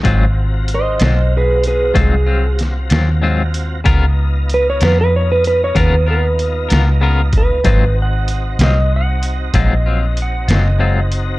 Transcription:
<<
  \new Staff \with { instrumentName = "Electric slide guitar" } { \time 12/8 \key aes \mixolydian \tempo 4. = 63 r4 <c'' ees''>8 <c'' ees''>8 <aes' ces''>8 <aes' ces''>8 aes'4 r2 | r4 ces''16 des''16 ces''16 ces''16 des''16 ces''16 ces''16 des''16 ces''8 ces''4 r4 ces''8~ | ces''8 ges''4 ees''8 ges''4 ees''4 ges''8 ees''4 r8 | }
  \new Staff \with { instrumentName = "Tonewheel organ" } { \time 12/8 \key aes \mixolydian <c' f' ges' bes''>1. | <ces' ees' f' bes''>1. | <c' ees' ges' bes''>1. | }
  \new Staff \with { instrumentName = "Clean electric guitar" } { \time 12/8 \key aes \mixolydian <aes, ges c' f'>8 r4 <ges c' f'>8 r4 <aes, ges c' f'>8 <ges c' f'>8 r8 <ges c' f'>8 <aes, ges c' f'>8 r8 | <des ces' f' bes'>8 r4 <ces' f' bes'>8 r4 <des ces' f' bes'>8 <ces' f' bes'>8 r8 <ces' f' bes'>8 <des ces' f' bes'>8 r8 | <aes, ges c' f'>8 r4 <ges c' f'>8 r4 <aes, ges c' f'>8 <ges c' f'>8 r8 <ges c' f'>8 <aes, ges c' f'>8 r8 | }
  \new Staff \with { instrumentName = "Fingered electric bass" } { \clef bass \time 12/8 \key aes \mixolydian aes,,4. ces,4. c,4. ees,4. | des,4. f,4. ees,4. des,4. | aes,,4. c,4. bes,,4. ges,,4. | }
  \new DrumStaff \with { instrumentName = "Drums" } \drummode { \time 12/8 <hh bd>4 hh8 <hh sn>4 hh8 <hh bd>4 <hh sn>8 <hh sn>4 hh8 | <hh bd>4 hh8 <hh sn>4 hh8 <hh bd>4 hh8 <hh sn>4 <hh bd>8 | <hh bd>4 hh8 <hh sn>4 hh8 <hh bd>4 hh8 <hh sn>4 hh8 | }
>>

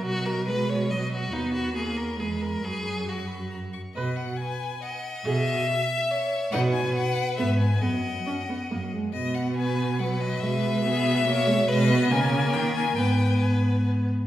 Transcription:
<<
  \new Staff \with { instrumentName = "Violin" } { \time 3/4 \key b \major \tempo 4 = 140 dis''2 dis''4 | b''2 b''4 | b''4 cis'''8 b''8 ais''8 cis'''8 | dis''8 fis''8 gis''4 fis''4 |
e''2. | fis''8 gis''8 fis''4 e''8 gis''8 | fis''2~ fis''8 r8 | dis''8 fis''8 gis''4 fis''8 dis''8 |
e''2. | \key gis \minor dis''4 gis''4 g''8 gis''8 | g''4 gis''4 r4 | }
  \new Staff \with { instrumentName = "Violin" } { \time 3/4 \key b \major fis'8 ais'8 b'8 cis''8 dis''8 fis'8 | dis'8 fis'8 gis'8 ais'8 gis'8 ais'8 | gis'4 fis'4. r8 | r4 b'4 dis''4~ |
dis''4 e''4 cis''4 | b'2. | dis''2~ dis''8 r8 | r4 b'4 b'4~ |
b'4 gis'4 cis''4 | \key gis \minor b'4 ais'2 | b'2~ b'8 r8 | }
  \new Staff \with { instrumentName = "Viola" } { \time 3/4 \key b \major fis4 gis4 fis4 | b4 ais4 gis4 | fis2~ fis8 r8 | b'8 r2 r8 |
gis'8 r2 r8 | dis'8 r4. b8 r8 | b8 r8 cis'8 b8 ais8 gis8 | b2 fis4 |
gis4 b4 ais8 gis8 | \key gis \minor gis8 b8 ais2 | b2~ b8 r8 | }
  \new Staff \with { instrumentName = "Cello" } { \clef bass \time 3/4 \key b \major b,2. | dis,2 e,4 | fis,2~ fis,8 r8 | b,4 r2 |
b,4 r2 | b,4 r4 gis,4 | fis,4 r4 fis,4 | b,2. |
b,2. | \key gis \minor b,4 cis4 dis4 | gis,2~ gis,8 r8 | }
>>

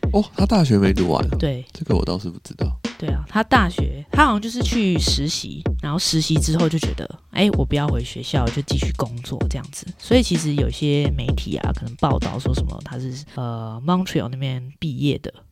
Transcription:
\new DrumStaff \with { instrumentName = "Drums" } \drummode { \time 4/4 \tempo 4 = 128 bd8. bd16 r8. bd16 sn8 bd16 bd16 r4 | bd4 r8 bd8 sn8 bd8 r8 bd8 | bd8. bd16 r8. bd16 sn8 bd16 bd16 r4 | bd4 r8 bd8 sn8 <bd sn>8 r4 |
<hh bd>8 hh16 <hh bd>16 hh16 hh16 hh16 <hh bd>16 <hh sn>16 hh16 bd16 <hh bd>16 hh16 hh16 hh8 | <hh bd>8 hh16 hh16 hh16 hh16 <hho bd>16 hh16 <hh sn>16 hh16 bd16 hh16 hh16 hh16 <hh bd>8 | <hh bd>8 hh16 <hh bd>16 hh16 hh16 hh16 <hh bd>16 <hh sn>16 hh16 bd16 <hh bd>16 hh16 hh16 hh8 | }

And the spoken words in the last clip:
哦，他大学没读完。对，这个我倒是不知道。对啊，他大学他好像就是去实习，然后实习之后就觉得，哎，我不要回学校，就继续工作这样子。所以其实有些媒体啊，可能报道说什么他是呃 Montreal 那边毕业的，